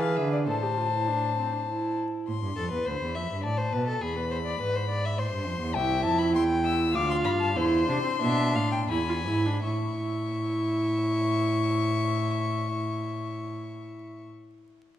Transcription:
Already playing: E3 G#4 B4
0.03 F5
0.17 D3 E5
0.32 D5
0.47 A2 A4 C5 A5
0.62 G4
0.77 F4
0.93 E4
1.08 D4
1.38 C4
1.53 D4
1.68 E4
2.28 A2 C6
2.43 G2
2.56 F2 A4
2.71 E2 B4
2.86 D2 C5 B5
3.02 E2
3.15 F2 E5
3.31 G2
3.43 A2 D5 A5
3.58 C5
3.72 B2 B4
3.87 A4
4.02 E2 G#4 B5
4.16 B4
4.31 C5
4.45 D5
4.60 G#2 B4
4.75 C5
4.89 D5
5.05 E5
5.18 A2 C5 C6
5.32 G2
5.46 F2
5.61 E2
5.74 C2 E4 E5 G5
6.05 F2 A5
6.18 B5
6.34 E2 G5 C6
6.65 E6
6.93 D2 F4 F5 D6
7.10 C6
7.24 G2 B5
7.41 A5
7.55 E2 E4 C5 C6
7.87 C3 D4
8.04 C4
8.20 B2 D4 E5
8.55 A2 F5
8.72 G5
8.90 E2 E4 G#5 B5
9.09 F4
9.27 G#2 E4
9.46 D4
9.64 A2 E4 E5 C#6

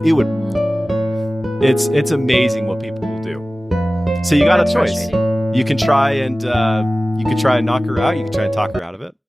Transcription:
Already playing: A2 B4
0.19 A3 C#4 C#5
0.55 D5
0.89 A2 C#5
1.44 B4
1.61 B3 F4 G#4
2.33 A2 C#5
3.02 A3 E4 A4
3.71 F2 B4
4.07 C5
4.41 A3 F4 D5
5.13 A2 C#5
5.82 A3 E4 E5
6.54 A2 F#5
7.25 B3 D#4 A5
7.97 G#2 B3 E4 B4
8.34 C#5
8.74 B2 A3 F#4 D#5

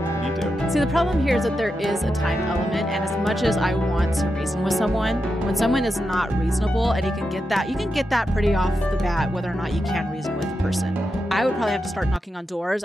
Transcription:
Already playing: E2 G2 E3 G3 E4 E5
0.06 high conga, low agogo
0.24 G3 G4 B4, high conga, low agogo
0.42 D3 G3 D4 G4 B4, high conga, low agogo
0.58 B1 E3 E4 E5, high conga, low conga, low agogo
0.77 E3 E4, high conga, low conga, low agogo
0.95 G3 G4 B4, high conga
1.12 D2, high conga, low timbale, low agogo
1.31 D3 D4 D5, high conga, low agogo
1.49 D3 D4 D5, high conga
1.66 E3 E4, high conga, low agogo
1.84 F#2 F#3 F#4 A4, high conga, low agogo
2.01 D2 A2 A3, high conga
2.20 D3 D4 D5, high conga, low agogo
2.37 D2 F#3 F#4 A4, high conga
2.55 E2, high conga, low timbale, low agogo
2.74 G2 E3 G3 E4 E5, high conga
2.91 high conga, low agogo
3.10 G3 G4 B4, high conga, low agogo
3.27 D3 G3 D4 G4 B4, high conga, low agogo
3.44 B1 E3 E4 E5, high conga, low conga, low agogo
3.63 E3 E4, high conga, low agogo
3.81 G3 G4 B4, high conga
3.98 D2 E3 E4, high conga, low timbale, low agogo
4.17 F#2 D3 F#3 D4 D5, high conga, low agogo
4.35 D3 D4 D5, high conga
4.52 high conga, low agogo
4.70 F#3 F#4 A4, high conga, high timbale, low agogo
4.87 A1, high conga, high timbale
5.05 D3 D4 D5, high conga, low agogo
5.23 F#3 F#4 A4, high conga, low timbale
5.41 E1, high conga, low timbale, low agogo
5.59 E3 E4 E5, high conga, low timbale
5.77 high conga, low agogo
5.95 G3 D4 F#4, high conga, low agogo
6.13 high conga, low agogo
6.30 B1, high conga, low conga, low agogo
6.48 G3 D4 F#4, high conga, low agogo
6.67 F#5, high conga
6.84 D2 E5, high conga, low agogo
7.02 D5, high conga, low agogo
7.21 F#3 C4 E4 C5, high conga
7.38 high conga, low agogo
7.56 high conga, low agogo
7.74 A1 F#3 C4 E4, high conga
7.91 high conga, low agogo
8.11 high conga
8.27 E1, high conga, low timbale, low agogo
8.46 E5, high conga
8.63 G3 D4 F#4, high conga, low agogo
8.81 D5, high conga, low agogo
8.99 high conga, low agogo
9.16 B1, high conga, low conga, low agogo
9.35 high conga, low agogo
9.53 G3 D4 F#4, high conga
9.70 D2, high conga, low timbale, low agogo
9.84 F5
9.88 F#5, high conga, low agogo
10.08 high conga
10.24 F#3 C4 E4 E5, high conga, low agogo
10.42 high conga, low agogo
10.59 F#2, high conga, high timbale
10.78 high conga, high timbale, low agogo
10.96 high conga, low timbale
11.13 E2, high conga, low timbale, low agogo
11.31 G5, high conga, low timbale
11.49 G3 D4 F#4, high conga, low agogo
11.67 F#5, high conga, low agogo
11.85 high conga, low agogo
12.02 B1, high conga, low conga, low agogo

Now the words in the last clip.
What do you do? See, the problem here is that there is a time element. And as much as I want to reason with someone, when someone is not reasonable and you can get that, you can get that pretty off the bat, whether or not you can reason with a person. I would probably have to start knocking on doors.